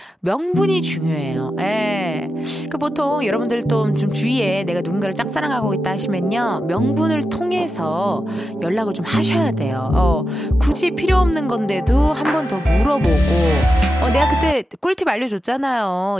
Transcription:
0.54 fm electric piano E3 B3, clean electric guitar E3
0.58 string section E3 D4 G4, fm electric piano D4 G4
1.35 clean electric guitar B3 D4 G4
1.74 clean electric guitar B3
2.14 clean electric guitar B3 D4 G4
2.91 clean electric guitar D4
3.11 fm electric piano D4 B4
3.30 clean electric guitar B3 D4 G4, fm electric piano F#4 D5
3.50 fm electric piano D4 B4
3.65 fm electric piano D3 A3, clean electric guitar D3
3.70 string section D3 C4, fm electric piano C4 G4
4.47 clean electric guitar A3 C4 G4
4.86 clean electric guitar A3
5.25 clean electric guitar A3 C4 G4
5.62 fm electric piano D3 A3 C4 G#4
5.72 fm electric piano A4
6.03 clean electric guitar C4, fm electric piano C4 A4
6.23 fm electric piano G4 E5
6.42 clean electric guitar A3 C4 G4, fm electric piano F#4 D5
6.62 fm electric piano E4 C5
6.77 fm electric piano A2 A3, clean electric guitar A2, string section A3
6.81 string section C#3, fm electric piano C4 G4
6.88 fm electric piano C#4
7.59 clean electric guitar G3 C#4 E4, clap
7.97 clean electric guitar G3
8.36 clean electric guitar G3 C#4 E4
9.13 fm electric piano A2 A3 C#4 G4, clean electric guitar A2, string section A3, clap
9.53 clean electric guitar G3 C#4 E4
9.89 fm electric piano D3 A3, string section D3 C4 G4, clean electric guitar D3, kick
9.94 fm electric piano C4 F#4
10.03 fm electric piano G4
10.51 kick
10.71 clean electric guitar A3 C4 G4, clap
11.09 clean electric guitar A3, kick
11.48 clean electric guitar A3 C4 G4
11.87 kick
12.26 clean electric guitar C4, clap
12.65 clean electric guitar A3 C4 G4, grand piano E5, kick
13.01 808-style bass D2, fm electric piano D3 C4, clean electric guitar D3, string section E4 C5 E5, kick, closed hi-hat, crash, downlifter
13.05 fm electric piano F#3 E4, grand piano D5
13.43 clean electric guitar C4 E4 F#4, closed hi-hat
13.62 808-style bass D2, grand piano F#5, kick
13.82 clean electric guitar C4, snare, closed hi-hat
14.15 grand piano B5
14.21 grand piano A5, closed hi-hat

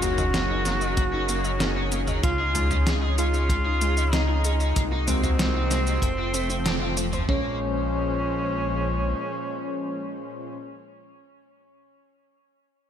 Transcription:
Already playing: analog synth bass F#1, supersaw synth F#3 C#4 D#4 G#4 A#4
0.02 overdriven electric guitar A#3, synth arpeggio sound A#3, tenor saxophone F#4, fm electric piano F#4, closed hi-hat, mid tom, shaker
0.18 overdriven electric guitar F#3, synth arpeggio sound D#5, mid tom, shaker
0.34 synth arpeggio sound A#3, overdriven electric guitar C#4, snare, closed hi-hat, shaker
0.50 overdriven electric guitar C#4, synth arpeggio sound D#4
0.65 overdriven electric guitar F#3, synth arpeggio sound A#3, snare, closed hi-hat, shaker
0.81 overdriven electric guitar F#3, synth arpeggio sound D#5, shaker
0.97 overdriven electric guitar F#3, synth arpeggio sound A#3, kick, closed hi-hat, shaker
1.13 overdriven electric guitar C#4, synth arpeggio sound D#4
1.29 overdriven electric guitar A#3, synth arpeggio sound A#3, closed hi-hat, shaker
1.45 overdriven electric guitar F#3, synth arpeggio sound D#5, shaker
1.60 synth arpeggio sound A#3, overdriven electric guitar C#4, snare, closed hi-hat, shaker
1.76 overdriven electric guitar C#4, synth arpeggio sound D#4
1.92 overdriven electric guitar F#3, synth arpeggio sound A#3, closed hi-hat, shaker
2.08 overdriven electric guitar F#3, synth arpeggio sound D#5, mid tom, shaker
2.23 analog synth bass C#2, supersaw synth C#3, synth arpeggio sound G#3, overdriven electric guitar C#4, tenor saxophone F4, fm electric piano F4, kick, closed hi-hat, shaker
2.39 synth arpeggio sound D#4, overdriven electric guitar G#4
2.55 synth arpeggio sound G#3, overdriven electric guitar F4, closed hi-hat, mid tom, shaker
2.71 overdriven electric guitar C#4, synth arpeggio sound D#5, mid tom, shaker
2.87 synth arpeggio sound G#3, overdriven electric guitar G#4, snare, closed hi-hat, shaker
3.02 synth arpeggio sound D#4, overdriven electric guitar G#4
3.18 synth arpeggio sound G#3, overdriven electric guitar C#4, fm electric piano F4, tenor saxophone F4, closed hi-hat, shaker
3.34 overdriven electric guitar C#4, synth arpeggio sound D#5, shaker
3.49 synth arpeggio sound G#3, overdriven electric guitar C#4, kick, closed hi-hat, shaker
3.66 synth arpeggio sound D#4, overdriven electric guitar G#4
3.81 synth arpeggio sound G#3, overdriven electric guitar F4, closed hi-hat, shaker
3.97 overdriven electric guitar C#4, synth arpeggio sound D#5, shaker
4.13 synth arpeggio sound G#3, fm electric piano D#4, tenor saxophone D#4, overdriven electric guitar G#4, snare, closed hi-hat, shaker
4.29 synth arpeggio sound D#4, overdriven electric guitar G#4
4.45 synth arpeggio sound G#3, overdriven electric guitar C#4, closed hi-hat, shaker
4.60 overdriven electric guitar C#4, synth arpeggio sound D#5, shaker
4.76 analog synth bass C2, supersaw synth C3 G#3 A#3 F#4, synth arpeggio sound G#3, overdriven electric guitar G#3, kick, closed hi-hat, shaker
4.92 synth arpeggio sound D#4, overdriven electric guitar D#4
5.08 synth arpeggio sound G#3, fm electric piano C4, overdriven electric guitar C4, tenor saxophone C4, closed hi-hat, mid tom, shaker
5.23 overdriven electric guitar G#3, synth arpeggio sound D#5, mid tom, shaker
5.39 synth arpeggio sound G#3, overdriven electric guitar D#4, snare, closed hi-hat, shaker
5.55 synth arpeggio sound D#4, overdriven electric guitar D#4
5.71 synth arpeggio sound G#3, overdriven electric guitar G#3, snare, closed hi-hat, shaker
5.87 overdriven electric guitar G#3, synth arpeggio sound D#5, shaker
6.02 analog synth bass F1, overdriven electric guitar F3, synth arpeggio sound A3, supersaw synth A3, kick, closed hi-hat, shaker
6.18 overdriven electric guitar C4, synth arpeggio sound F4
6.34 overdriven electric guitar A3, synth arpeggio sound C4, closed hi-hat, shaker
6.50 overdriven electric guitar F3, synth arpeggio sound C4, shaker
6.66 overdriven electric guitar C4, synth arpeggio sound A4, snare, closed hi-hat, shaker
6.81 overdriven electric guitar C4, synth arpeggio sound F4
6.97 overdriven electric guitar F3, synth arpeggio sound C5, closed hi-hat, shaker
7.13 overdriven electric guitar F3, synth arpeggio sound C5, mid tom, shaker
7.29 analog synth bass A#1, supersaw synth A#2 F3 G#3 C#4 C5, synth arpeggio sound G#3, overdriven electric guitar A#3, fm electric piano C#4, tenor saxophone C#4, kick

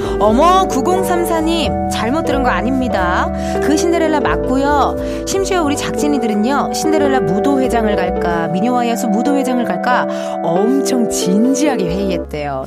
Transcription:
0.04 glass harmonica G3 E4 D5 F#5, felt piano G4
0.71 felt piano A4
0.92 felt piano B4
1.15 felt piano A4
1.81 glass harmonica E5
2.25 felt piano B4
2.47 felt piano C5
2.90 felt piano D5
3.55 glass harmonica C4 B4 D5, felt piano G4
4.21 felt piano A4
4.43 felt piano B4
4.65 felt piano A4
5.31 glass harmonica A3 G4 F#5
5.75 felt piano B4
5.97 felt piano A4
6.84 felt piano G4
7.05 glass harmonica G3 E4 D5, felt piano G4
7.72 felt piano A4
7.93 felt piano B4
8.16 felt piano A4
8.81 glass harmonica E5
9.26 felt piano B4
9.47 felt piano C5
9.91 felt piano D5
10.56 glass harmonica C4 B4 D5, felt piano G4
11.22 felt piano A4
11.45 felt piano B4
11.66 felt piano A4

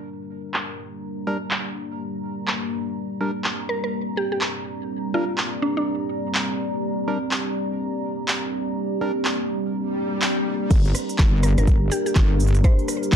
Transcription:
Already playing: analog synth pad G3 A#3 D4 A#4, ambient pad G4 D5 A#5
0.54 clap
1.27 synth stab G3 D4 A#4
1.51 clap
2.47 clap
2.96 analog synth pad C4 D5
3.21 synth stab G3 D4 A#4
3.44 clap
3.69 synth pluck A#4
3.84 synth pluck A#4
4.17 synth pluck G4
4.32 synth pluck G4
4.41 clap
5.14 synth stab G3 D4 A#4, synth pluck F4
5.38 clap
5.62 synth pluck D4
5.77 synth pluck D4
6.35 clap
7.08 synth stab G3 D4 A#4
7.31 clap
8.28 clap
9.01 synth stab G3 D4 A#4
9.25 clap
9.74 swell
10.22 clap
10.70 wobble bass G1, analog synth pad G3 A#3 D4 A#4, kick, closed hi-hat, crash, cabasa
10.85 closed hi-hat
10.95 cross-stick, open hi-hat, cabasa
11.09 closed hi-hat, cabasa
11.18 wobble bass G1, kick, clap, cabasa
11.43 synth pluck A#4, cross-stick, open hi-hat, cabasa
11.58 wobble bass G1, synth pluck A#4, closed hi-hat, cabasa
11.67 kick, closed hi-hat, cabasa
11.92 synth pluck G4, open hi-hat, cabasa
12.06 synth pluck G4, closed hi-hat, cabasa
12.15 wobble bass G1, kick, clap, closed hi-hat, cabasa
12.40 open hi-hat, cabasa
12.47 closed hi-hat
12.55 closed hi-hat, cabasa
12.64 synth pluck C5, kick, closed hi-hat, cabasa
12.79 closed hi-hat
12.88 cross-stick, open hi-hat, cabasa
13.03 closed hi-hat, cabasa
13.12 clap

